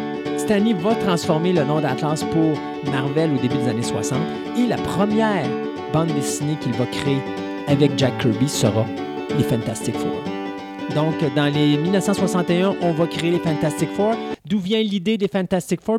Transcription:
Already playing: D3 A3 D4 F#4 A4
0.14 D4 F#4 A4
0.25 D3 A3 D4 F#4 A4
0.46 D4 F#4 A4
0.58 A3 D4 F#4 A4
0.79 D4 F#4 A4
0.90 D3 A3 D4 F#4 A4
1.10 D4 F#4 A4
1.22 D3 A3 D4 F#4 A4
1.43 D4 F#4 A4
1.55 D3 A3 D4 F#4 A4
1.76 D4 F#4 A4
1.88 A3 D4 F#4 A4
2.09 D4 F#4 A4
2.21 D3 A3 D4 F#4 A4
2.42 D4 F#4 A4
2.54 D3 A3 D4 F#4 A4
2.74 D4 F#4 A4
2.85 D3 A3 D4 F#4 A4
3.06 D4 F#4 A4
3.17 A3 D4 F#4 A4
3.37 D4 F#4 A4
3.50 D3 A3 D4 F#4 A4
3.70 D4 F#4 A4
3.82 D3 A3 D4 F#4 A4
4.02 D4 F#4 A4
4.13 D3 A3 D4 F#4 A4
4.34 D4 F#4 A4
4.45 A3 D4 F#4 A4
4.65 D4 F#4 A4
4.77 D3 A3 D4 F#4 A4
4.98 D4 F#4 A4
5.10 D3 A3 D4 F#4 A4
5.30 D4 F#4 A4
5.44 D3 A3 D4 F#4 A4
5.63 D4 F#4 A4
5.76 A3 D4 F#4 A4
5.96 D4 F#4 A4
6.08 D3 A3 D4 F#4 A4
6.28 D4 F#4 A4
6.40 G3 D4 G4 B4
6.61 D4 G4 B4
6.72 G3 D4 G4 B4
6.93 D4 G4 B4
7.05 G3 D4 G4 B4
7.26 D4 G4 B4
7.37 G3 D4 G4 B4
7.57 D4 G4 B4
7.68 A2 E3 G3 C#4 G4 A4
7.89 G3 C#4 G4 A4
8.01 A2 E3 G3 C#4 G4 A4
8.21 G3 C#4 G4 A4
8.32 G3 C#4 G4 A4
8.53 G3 C#4 G4 A4
8.65 A2 E3 G3 C#4 G4 A4
8.86 G3 C#4 G4 A4
8.96 D3 A3 D4 F#4 A4
9.17 D4 F#4 A4
9.29 D3 A3 D4 F#4 A4
9.49 D4 F#4 A4
9.61 A3 D4 F#4 A4
9.81 D4 F#4 A4
9.93 D3 A3 D4 F#4 A4
10.13 D4 F#4 A4
10.25 G3 D4 G4 B4
10.46 D4 G4 B4
10.58 G3 D4 G4 B4
10.79 D4 G4 B4
10.90 G3 D4 G4 B4
11.10 D4 G4 B4
11.21 G3 D4 G4 B4
11.42 D4 G4 B4
11.53 D3 A3 D4 F#4 A4
11.73 D4 F#4 A4
11.85 A3 D4 F#4 A4
12.05 D4 F#4 A4
12.17 D3 A3 D4 F#4 A4
12.37 D4 F#4 A4
12.48 A3 D4 F#4 A4
12.70 D4 F#4 A4
12.81 G3 D4 G4 B4
13.02 D4 G4 B4
13.15 G3 D4 G4 B4
13.34 D4 G4 B4
13.46 G3 D4 G4 B4
13.66 D4 G4 B4
13.78 G3 D4 G4 B4
13.99 D4 G4 B4
14.12 D3 A3 D4 F#4 A4
14.31 A4

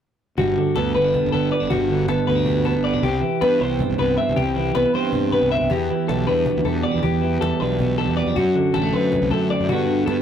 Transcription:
0.38 G1 G2 F#4, cajon bass
0.57 D3
0.76 D2 B3 A4, cajon slap
0.94 G1 B3 B4
1.04 D4
1.14 G2, cajon bass, cajon slap
1.24 F#1
1.32 G1 B3 A4, cajon bass
1.52 B3 D5, cajon slap
1.60 G1 D4
1.69 G1 G2 F#4, cajon bass
1.89 D3, cajon slap
2.08 G1 B3 A4, cajon slap
2.27 D2 B3 B4
2.36 D4
2.46 G2, cajon bass
2.65 B3 A4, cajon bass
2.75 G1
2.84 B3 D5, cajon slap
2.94 B1 D4
3.03 C2 C3 G4, cajon bass
3.21 E3, cajon slap
3.41 G2 B3 B4, cajon slap
3.61 C2 C4 C5
3.79 G2, cajon bass
3.89 B1
3.98 C2 B3 B4, cajon bass
4.18 C4 E5
4.28 C2
4.36 C2 C3 G4, cajon bass
4.56 E3
4.75 C2 B3 B4, cajon slap
4.94 G2 C4 C5
5.12 G2, cajon bass
5.32 B3 B4, cajon bass
5.42 C2
5.52 C4 E5
5.61 C2
5.70 E2 G4, cajon bass
5.90 E3, cajon slap
6.08 B1 G3 A4, cajon slap
6.27 E2 D4 B4
6.46 B2, cajon bass
6.57 D2
6.65 E2 G3 A4, cajon bass
6.83 B3 D5
6.91 E2 D4
7.02 E2 G4, cajon bass
7.21 E3
7.41 E2 G3 A4, cajon slap
7.60 B1 D4 B4, cajon slap
7.79 B2, cajon bass
7.98 G3 A4, cajon bass, cajon slap
8.08 E2
8.17 B3 D5
8.26 F2 D4
8.36 F#2 F#4, cajon bass
8.54 D3, cajon slap
8.74 A1 G3 A4, cajon slap
8.82 A3
8.93 F#2 C4 B4
9.12 F#2, cajon bass
9.22 C2
9.31 F#2 A3 A4, cajon bass
9.50 C4 D5, cajon slap
9.60 F#2
9.69 G2 D3 B3 D4 F#4, cajon bass
9.88 D3, cajon slap
10.06 G2 B3 A4, cajon slap

